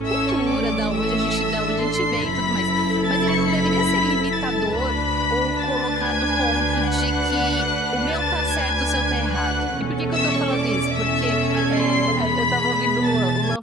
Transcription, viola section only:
0, 0, Header, 1, 2, 480
1, 0, Start_track
1, 0, Key_signature, 3, "major"
1, 0, Tempo, 879765
1, 744, Tempo, 845070
1, 2663, Time_signature, 12, 3, 24, 8
1, 3144, Tempo, 835655
1, 4584, Tempo, 818554
1, 6984, Tempo, 874636
1, 7735, End_track
2, 0, Start_track
2, 0, Title_t, "Viola section"
2, 0, Program_c, 0, 48
2, 0, Note_on_c, 0, 61, 85
2, 0, Note_on_c, 0, 69, 77
2, 485, Note_off_c, 0, 69, 0
2, 486, Note_off_c, 0, 61, 0
2, 510, Note_on_c, 0, 69, 92
2, 513, Note_on_c, 0, 61, 80
2, 859, Note_off_c, 0, 61, 0
2, 871, Note_on_c, 0, 62, 70
2, 1212, Note_off_c, 0, 69, 0
2, 1223, Note_off_c, 0, 62, 0
2, 1228, Note_on_c, 0, 64, 79
2, 1230, Note_on_c, 0, 69, 78
2, 2641, Note_off_c, 0, 69, 0
2, 2662, Note_on_c, 0, 62, 83
2, 2663, Note_off_c, 0, 64, 0
2, 2667, Note_on_c, 0, 71, 70
2, 5516, Note_off_c, 0, 62, 0
2, 5542, Note_off_c, 0, 71, 0
2, 5545, Note_on_c, 0, 69, 87
2, 5546, Note_on_c, 0, 61, 88
2, 6239, Note_off_c, 0, 61, 0
2, 6247, Note_off_c, 0, 69, 0
2, 6254, Note_on_c, 0, 69, 95
2, 6256, Note_on_c, 0, 61, 94
2, 6969, Note_off_c, 0, 61, 0
2, 6969, Note_off_c, 0, 69, 0
2, 6975, Note_on_c, 0, 59, 74
2, 6980, Note_on_c, 0, 68, 77
2, 7682, Note_off_c, 0, 59, 0
2, 7699, Note_off_c, 0, 68, 0
2, 7701, Note_on_c, 0, 59, 66
2, 7705, Note_on_c, 0, 68, 64
2, 7735, Note_off_c, 0, 59, 0
2, 7735, Note_off_c, 0, 68, 0
2, 7735, End_track
0, 0, End_of_file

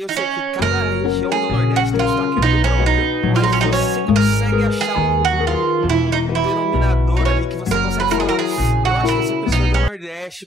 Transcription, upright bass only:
0, 0, Header, 1, 2, 480
1, 0, Start_track
1, 0, Key_signature, 6, "major"
1, 0, Tempo, 907716
1, 311, Time_signature, 2, 2, 24, 8
1, 792, Tempo, 869565
1, 3192, Tempo, 904977
1, 5333, End_track
2, 0, Start_track
2, 0, Title_t, "Upright bass"
2, 0, Program_c, 0, 32
2, 317, Note_on_c, 0, 30, 68
2, 627, Note_off_c, 0, 30, 0
2, 790, Note_on_c, 0, 34, 69
2, 1105, Note_off_c, 0, 34, 0
2, 1277, Note_on_c, 0, 35, 81
2, 1586, Note_off_c, 0, 35, 0
2, 1750, Note_on_c, 0, 34, 76
2, 2060, Note_off_c, 0, 34, 0
2, 2221, Note_on_c, 0, 32, 84
2, 2535, Note_off_c, 0, 32, 0
2, 2706, Note_on_c, 0, 39, 80
2, 3021, Note_off_c, 0, 39, 0
2, 3189, Note_on_c, 0, 28, 72
2, 3500, Note_off_c, 0, 28, 0
2, 3665, Note_on_c, 0, 35, 66
2, 3986, Note_off_c, 0, 35, 0
2, 4159, Note_on_c, 0, 30, 68
2, 4473, Note_off_c, 0, 30, 0
2, 4645, Note_on_c, 0, 34, 71
2, 4953, Note_off_c, 0, 34, 0
2, 5119, Note_on_c, 0, 35, 72
2, 5333, Note_off_c, 0, 35, 0
2, 5333, End_track
0, 0, End_of_file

